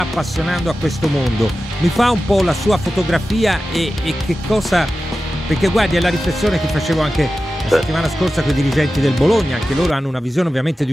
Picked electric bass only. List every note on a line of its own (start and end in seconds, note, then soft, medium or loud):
0.00 0.12 F1 loud
0.13 0.34 C1 medium
0.36 0.57 C2 loud
0.58 0.80 C1 medium
0.81 1.02 C1 medium
1.03 1.25 C1 medium
1.27 1.48 F1 loud
1.50 1.70 C1 medium
1.71 1.92 G1 medium
1.93 2.15 C1 medium
2.16 2.38 C1 medium
2.40 2.61 C1 loud
2.62 2.84 C1 medium
2.86 3.07 A#1 loud
3.08 3.29 C1 medium
3.30 3.51 C1 medium
3.52 3.74 F1 medium
3.76 3.97 C1 medium
3.97 4.19 C2 loud
4.20 4.42 C1 medium
4.44 4.65 C1 loud
4.65 4.87 C1 loud
4.89 5.75 D#1 medium
5.78 6.00 F#1 loud
6.01 6.19 G#1 medium
6.24 6.42 D#1 loud
6.46 6.82 D#2 medium
6.92 7.10 G#1 loud
7.15 7.33 G#1 medium
7.38 7.55 G#1 medium
7.60 7.78 G#1 medium
7.82 8.00 G#1 loud
8.05 8.23 G#1 loud
8.27 8.45 G#1 medium
8.50 8.68 G#1 medium
8.73 8.90 F2 medium
8.95 9.13 G#2 medium
9.17 9.53 F2 loud
9.62 9.80 C1 loud
9.85 9.90 G1 loud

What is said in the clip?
appassionando a questo mondo, mi fa un po' la sua fotografia e, e che cosa perché guardi è la riflessione che facevo anche la settimana scorsa con i dirigenti del Bologna, anche loro hanno una visione ovviamente di